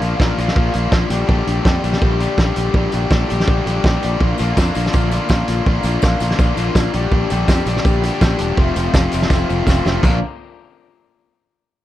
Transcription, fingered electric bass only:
0.01 A#1
0.20 A#1
0.38 A#1
0.56 A#1
0.75 A#1
0.92 A#1
1.10 A#1
1.29 A#1
1.47 A#1
1.65 F2
1.84 A#1
2.02 A#1
2.38 A#1
2.57 A#1
2.74 A#1
2.94 A#1
3.11 A#1
3.32 A#1
3.48 A#1
3.66 A#1
3.84 A#1
4.04 A#1
4.21 A#1
4.40 A#1
4.57 F2
4.76 A#1
4.94 A#1
5.30 A#1
5.48 A#1
5.66 A#1
5.84 A#1
6.03 A#1
6.21 A#1
6.39 A#1
6.57 A#1
6.75 A#1
6.94 A#1
7.11 A#1
7.32 A#1
7.48 F2
7.66 A#1
7.85 A#1
8.21 A#1
8.40 E1
8.58 F1
8.76 F1
8.94 F1
9.14 F1
9.31 F1
9.51 F1
9.67 F1
9.86 F1
10.03 A#1

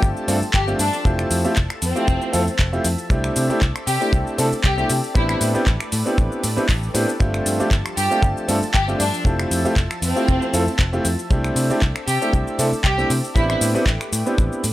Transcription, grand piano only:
Already playing: A3 C4 D4 F4 G4
0.28 A3 C4 D4 F4 A4
0.67 A3 C4 D4 F4 G4
1.04 A3 C4 E4 F4 G4
1.44 A3 C4 E4 F4 G4
1.95 A3 C4 E4 F4 G4
2.32 A3 C4 E4 F4 A4
2.72 A3 C4 E4 F4 G4
3.10 A3 C4 D4 E4 G4
3.49 A3 C4 D4 E4 G4
4.00 A3 C4 D4 E4 G4
4.38 A3 C4 D4 E4 A4
4.77 A3 C4 D4 E4 G4
5.14 B3 C4 D4 E4 G4
5.54 B3 C4 D4 E4 G4
6.06 B3 C4 D4 E4 G4
6.56 B3 C4 D4 E4 G4
6.94 B3 C4 D4 E4 G4
7.19 A3 C4 D4 F4 G4
7.59 A3 C4 D4 F4 G4
8.10 A3 C4 D4 F4 G4
8.48 A3 C4 D4 F4 A4
8.87 A3 C4 D4 F4 G4
9.25 A3 C4 E4 F4 G4
9.64 A3 C4 E4 F4 G4
10.16 A3 C4 E4 F4 G4
10.53 A3 C4 E4 F4 A4
10.93 A3 C4 E4 F4 G4
11.30 A3 C4 D4 E4 G4
11.70 A3 C4 D4 E4 G4
12.22 A3 C4 D4 E4 G4
12.59 A3 C4 D4 E4 A4
12.98 A3 C4 D4 E4 G4
13.35 B3 C4 D4 E4 G4
13.74 B3 C4 D4 E4 G4
14.26 B3 C4 D4 E4 G4

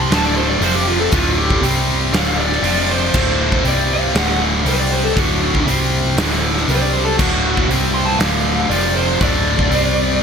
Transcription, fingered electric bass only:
0.10 D1
0.60 F1
1.13 D1
1.62 C2
2.13 D1
2.62 F1
3.14 D1
3.64 C2
4.15 D1
4.65 C2
5.17 D1
5.66 C2
6.16 D1
6.68 C2
7.19 D1
7.68 C2
8.19 D1
8.70 F1
9.21 D1
9.70 C2

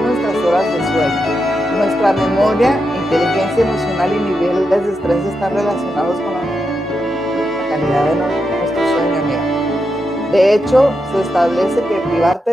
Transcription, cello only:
Already playing: D4
0.79 C#4
1.24 E4
1.70 C#4
2.16 D4
3.10 E4
3.59 F#4
5.02 D4
5.26 A3
5.50 A#3
5.73 C4
5.95 D4
6.20 E4
6.43 F4
6.67 D4
6.90 E4
7.82 G4
8.05 D4
8.29 E4
8.52 F4
8.76 E4
8.98 D4
9.21 D4
9.68 C#4
10.63 D4
10.87 A3
11.11 A#3
11.35 C4
11.58 D4
11.82 E4
12.04 F4

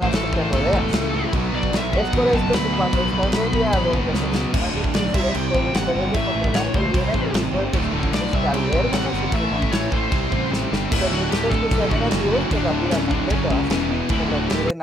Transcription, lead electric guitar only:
Already playing: C5
0.15 A4
0.34 C5
0.54 A4
1.55 D5
1.77 E5
1.97 F#5
2.36 A5
2.54 B5
2.74 B5
4.95 D5
5.15 E5
5.35 G5
5.76 F#5
6.15 E5
6.54 C#5
6.76 C5
8.14 D5
8.34 E5
8.55 G5
8.93 F#5
9.35 E5
9.71 C#5
9.94 C5
10.92 E4
11.13 F#4
11.31 G4
11.50 A4
11.89 F#4
12.52 D4
12.92 C#4
13.10 D4
13.30 C#4
14.10 E4
14.29 F#4
14.48 G4

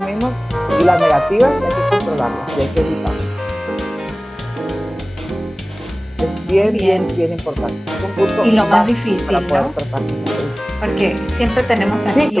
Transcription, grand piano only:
0.68 G#3 C4 D#4 G4 A#4
1.40 F#3 C4 D#4 F4 A4
1.99 G#3 A#3 C#4 F4 A#4
2.77 G#3 C4 D#4 G4 A#4
3.67 G#3 C4 D#4 G4 A#4
4.56 E3 A#3 C4 D#4 G#4
5.29 F3 G#3 C4 D#4 G4
6.19 F3 G#3 C4 D#4 F4
6.97 E3 A3 B3 C#4 G4
7.57 D#3 G#3 A#3 C4 G4
8.16 F3 A3 C#4 D#4 C5
9.07 D#3 A#3 C4 C#4 G#4
9.97 D#3 G#3 A#3 C4 G4
10.86 D#3 G3 A#3 C4 G4
11.76 F#3 A3 C4 D#4 G#4
12.18 F#3 A3 C4 D#4 A4

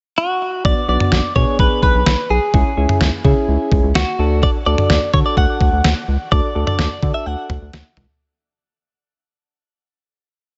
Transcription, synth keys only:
0.65 B3 D4 F#4
0.88 B3 D4 F#4
1.36 B3 D4 G#4
2.54 C#4 E4 G#4
2.77 C#4 E4 G#4
3.25 C#4 E4 G#4
4.19 D4 F#4 A4
4.66 D4 F#4 A4
5.14 D4 F#4 A4
6.32 D4 F#4 A4
6.55 D4 F#4 A4
7.03 D4 F#4 A4

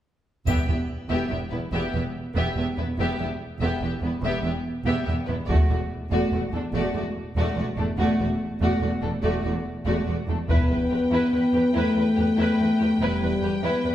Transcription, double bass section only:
0.47 E1
0.68 E1
1.11 E1
1.31 E1
1.52 E1
1.72 E1
1.94 E1
2.35 E1
2.57 E1
2.78 E1
2.99 E1
3.20 E1
3.61 E1
3.82 E1
4.02 E1
4.23 E1
4.44 E1
4.86 E1
5.07 E1
5.28 E1
5.48 E1
5.70 E1
6.12 E1
6.32 E1
6.53 E1
6.73 E1
6.95 E1
7.36 E1
7.57 E1
7.78 E1
7.99 E1
8.20 E1
8.61 E1
8.82 E1
9.03 E1
9.24 E1
9.45 E1
9.86 E1
10.08 E1
10.29 E1
10.50 E1
13.00 E1

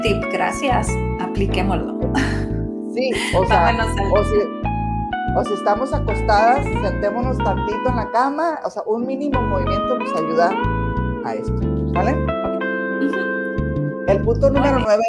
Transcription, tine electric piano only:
Already playing: A3 B3 C#4 E4 F#4
0.05 A3 B3 C#4 E4 F#4
1.17 A3 B3 C#4 E4 F#4
1.49 A3 B3 D4 E4
1.53 G4
1.99 A3 B3 D4 E4 G4
3.77 A3 B3 D4 E4 F#4
5.25 A3 B3 D4 E4
5.29 F#4
6.38 A3 B3 D4 E4 F#4
6.71 G#3 A#3 C4 D#4
6.75 F4
7.21 G#3 A#3 C4 D#4 G#4
8.99 G#3 B3 C#4 D4 F4
9.32 G#3 B3 C#4 E4 G#4
9.38 A3
10.29 A3 B3 C#4 E4
10.33 G4
10.40 G#4
11.60 G3 C4 E4 F4 A4
12.43 G3 C4 E4 F4
12.47 A4
12.90 G3 C4 E4 F4
12.94 G#4
13.00 A4
14.53 G3 C4 D4 E4
14.57 B4

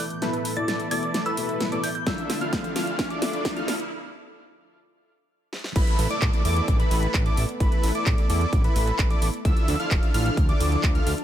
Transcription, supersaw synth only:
0.22 E4 A4 B4
0.57 E4 A4 D5
0.91 E4 A4 D5
1.26 E4 A4 B4
1.72 E4 A4 D5
2.07 D4 E4 F4 A4 E5
2.41 D4 E4 F4 A4 F5
2.76 D4 E4 F4 A4 F5
3.10 D4 E4 F4 A4 D5
3.57 D4 E4 F4 A4 F5
5.76 E4 A4 B4
6.10 E4 A4 D5
6.45 E4 A4 D5
6.80 E4 A4 B4
7.26 E4 A4 D5
7.60 E4 A4 B4
7.95 E4 A4 D5
8.30 E4 A4 D5
8.64 E4 A4 B4
9.10 E4 A4 D5
9.45 D4 E4 F4 A4 E5
9.80 D4 E4 F4 A4 F5
10.14 D4 E4 F4 A4 F5
10.49 D4 E4 F4 A4 D5
10.95 D4 E4 F4 A4 F5

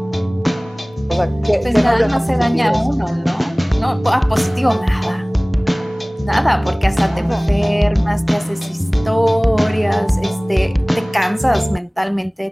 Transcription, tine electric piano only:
0.13 F#2
0.97 C#2
1.11 D2
1.62 C2
2.28 D2
2.75 C2
3.58 F#2
3.72 G2
4.23 F#2
4.88 G2
5.35 F#2
6.19 C#2
6.33 D2
6.84 C2
7.49 D2
7.96 C2
8.80 F#2
8.93 G2
9.44 F#2
10.10 G2
10.57 F#2
11.41 C#2
11.55 D2

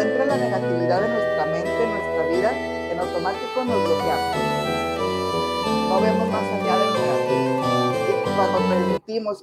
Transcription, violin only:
Already playing: C4
0.28 B3
0.97 G4
1.64 E4
1.99 B4
2.33 A4
3.01 G4
3.34 A4
3.68 B4
3.85 D5
4.00 F#5
4.33 E5
4.99 D5
5.98 C5
6.30 B4
6.63 D5
6.95 C5
7.28 B4
7.46 C5
7.60 D5
7.92 C5
8.11 B4
8.25 G4
8.57 A4
8.73 C5
8.88 B4

